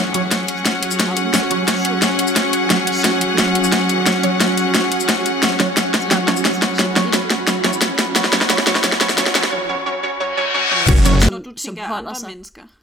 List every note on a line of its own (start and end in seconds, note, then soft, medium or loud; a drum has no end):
0.00 9.48 F#3 medium
0.00 9.48 C#4 medium
0.00 9.52 C#4 medium
0.00 9.48 G#4 medium
0.00 9.48 F#5 medium
0.14 0.22 F#3 medium
0.14 0.22 C#4 medium
0.14 9.52 F#4 medium
0.14 0.22 C#5 loud
0.14 6.49 C#6 medium
0.14 closed hi-hat medium
0.31 9.52 F#5 medium
0.31 snare medium
0.31 closed hi-hat medium
0.31 shaker soft
0.48 closed hi-hat medium
0.66 snare soft
0.66 closed hi-hat medium
0.66 shaker soft
0.83 closed hi-hat medium
0.91 shaker medium
1.00 snare medium
1.00 closed hi-hat loud
1.00 shaker soft
1.17 closed hi-hat medium
1.17 shaker soft
1.34 1.41 F#3 medium
1.34 1.41 C#4 medium
1.34 1.41 C#5 loud
1.34 snare medium
1.34 closed hi-hat loud
1.34 shaker soft
1.51 1.58 F#3 medium
1.51 1.58 C#4 medium
1.51 1.58 C#5 loud
1.51 closed hi-hat medium
1.68 snare medium
1.68 closed hi-hat loud
1.68 shaker soft
1.85 closed hi-hat medium
2.02 snare medium
2.02 closed hi-hat medium
2.02 shaker soft
2.19 closed hi-hat medium
2.28 shaker medium
2.36 snare medium
2.36 closed hi-hat medium
2.36 shaker soft
2.53 closed hi-hat medium
2.53 shaker soft
2.70 2.82 F#3 medium
2.70 2.82 C#4 medium
2.70 2.82 C#5 medium
2.70 snare medium
2.70 closed hi-hat medium
2.70 shaker soft
2.87 closed hi-hat medium
3.04 snare medium
3.04 closed hi-hat medium
3.04 shaker soft
3.21 closed hi-hat medium
3.38 snare medium
3.38 closed hi-hat medium
3.38 shaker soft
3.55 closed hi-hat medium
3.64 shaker medium
3.72 snare medium
3.72 closed hi-hat medium
3.72 shaker soft
3.89 closed hi-hat medium
3.89 shaker soft
4.06 4.14 F#3 medium
4.06 4.14 C#4 medium
4.06 4.14 C#5 medium
4.06 snare medium
4.06 closed hi-hat medium
4.06 shaker soft
4.23 4.31 F#3 medium
4.23 4.31 C#4 medium
4.23 4.31 C#5 loud
4.23 closed hi-hat medium
4.41 snare medium
4.41 closed hi-hat medium
4.41 shaker soft
4.58 closed hi-hat medium
4.75 snare medium
4.75 closed hi-hat medium
4.75 shaker soft
4.92 closed hi-hat medium
5.00 shaker medium
5.09 snare medium
5.09 closed hi-hat medium
5.09 shaker soft
5.26 closed hi-hat medium
5.26 shaker soft
5.43 5.54 F#3 medium
5.43 5.54 C#4 medium
5.43 5.54 C#5 medium
5.43 snare medium
5.43 closed hi-hat medium
5.43 riser medium
5.43 shaker medium
5.60 5.67 F#3 medium
5.60 5.67 C#4 medium
5.60 5.67 C#5 medium
5.60 snare medium
5.60 closed hi-hat medium
5.77 snare medium
5.77 closed hi-hat medium
5.77 shaker soft
5.94 snare medium
5.94 closed hi-hat medium
6.11 6.23 F#3 medium
6.11 6.23 C#4 medium
6.11 6.23 C#5 medium
6.11 snare medium
6.11 closed hi-hat medium
6.11 shaker soft
6.28 6.35 F#3 medium
6.28 6.35 C#4 medium
6.28 6.35 C#5 loud
6.28 snare medium
6.28 closed hi-hat medium
6.37 9.52 B5 medium
6.37 shaker medium
6.45 snare medium
6.45 closed hi-hat medium
6.45 shaker soft
6.62 snare medium
6.62 closed hi-hat medium
6.62 shaker soft
6.79 6.91 F#3 medium
6.79 6.91 C#4 medium
6.79 6.91 C#5 medium
6.79 snare medium
6.79 closed hi-hat loud
6.79 shaker medium
6.96 7.03 F#3 medium
6.96 7.03 C#4 medium
6.96 7.03 C#5 loud
6.96 snare medium
6.96 closed hi-hat medium
7.13 snare medium
7.13 closed hi-hat medium
7.13 shaker medium
7.30 snare medium
7.30 closed hi-hat medium
7.47 7.59 F#3 medium
7.47 7.59 C#4 medium
7.47 7.59 C#5 medium
7.47 snare medium
7.47 closed hi-hat medium
7.47 shaker soft
7.64 7.72 F#3 medium
7.64 7.72 C#4 medium
7.64 7.72 C#5 loud
7.64 snare medium
7.64 closed hi-hat medium
7.73 shaker medium
7.82 snare medium
7.82 closed hi-hat medium
7.82 shaker medium
7.99 snare medium
7.99 closed hi-hat medium
7.99 shaker soft
8.16 8.27 F#3 medium
8.16 8.27 C#4 medium
8.16 8.27 C#5 medium
8.16 snare medium
8.16 closed hi-hat medium
8.16 shaker medium
8.24 snare medium
8.33 8.40 F#3 medium
8.33 8.40 C#4 medium
8.33 8.40 C#5 loud
8.33 snare medium
8.33 closed hi-hat medium
8.41 snare medium
8.50 8.61 F#3 medium
8.50 8.61 C#4 medium
8.50 8.61 C#5 medium
8.50 snare medium
8.50 closed hi-hat loud
8.50 shaker medium
8.58 snare medium
8.67 8.74 F#3 medium
8.67 8.74 C#4 medium
8.67 8.74 C#5 loud
8.67 snare loud
8.67 closed hi-hat medium
8.75 snare medium
8.84 8.95 F#3 medium
8.84 8.95 C#4 medium
8.84 8.95 C#5 medium
8.84 snare medium
8.84 closed hi-hat loud
8.84 shaker soft
8.92 snare medium
9.01 9.08 F#3 medium
9.01 9.08 C#4 medium
9.01 9.08 C#5 loud
9.01 snare loud
9.01 closed hi-hat medium
9.09 snare medium
9.09 shaker medium
9.18 9.29 F#3 medium
9.18 9.29 C#4 medium
9.18 9.29 C#5 medium
9.18 snare loud
9.18 closed hi-hat loud
9.18 shaker medium
9.26 snare medium
9.35 9.42 F#3 medium
9.35 9.42 C#4 medium
9.35 9.42 C#5 loud
9.35 snare loud
9.35 closed hi-hat medium
9.35 shaker soft
9.44 snare medium
9.52 9.63 F#3 medium
9.52 9.64 C#4 medium
9.52 9.64 C#5 medium
9.69 9.81 F#3 medium
9.69 9.81 C#4 medium
9.69 9.81 C#5 medium
9.86 9.98 F#3 medium
9.86 9.98 C#4 medium
9.86 9.98 C#5 medium
10.03 10.15 F#3 medium
10.03 10.15 C#4 medium
10.03 10.15 C#5 medium
10.20 10.32 F#3 medium
10.20 10.32 C#4 medium
10.20 10.32 C#5 medium
10.20 reverse cymbal medium
10.37 10.49 F#3 medium
10.37 10.49 C#4 medium
10.37 10.49 C#5 medium
10.54 10.66 F#3 medium
10.54 10.66 C#4 medium
10.54 10.66 C#5 medium
10.71 10.83 F#3 medium
10.71 10.83 C#4 medium
10.71 10.83 C#5 medium
10.71 high tom medium
10.80 mid tom medium
10.88 11.29 F#1 loud
10.88 11.00 F#3 medium
10.88 11.29 F#3 medium
10.88 11.00 C#4 medium
10.88 11.29 C#4 medium
10.88 11.29 G#4 medium
10.88 11.00 C#5 medium
10.88 11.29 F#5 medium
10.88 kick loud
10.88 closed hi-hat loud
10.88 crash loud
10.88 impact medium
10.97 shaker soft
11.05 11.13 F#3 medium
11.05 11.13 C#4 medium
11.05 11.13 C#5 loud
11.05 closed hi-hat medium
11.05 shaker medium
11.23 snare loud
11.23 closed hi-hat loud